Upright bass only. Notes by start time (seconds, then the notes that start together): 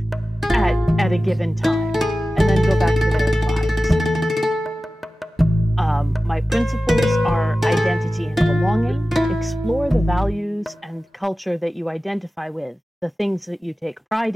Already playing: A1
0.49 A1
0.88 A1
2.38 A1
3.89 E2
5.39 A1
6.90 A1
7.28 A1
8.40 A1
9.90 A1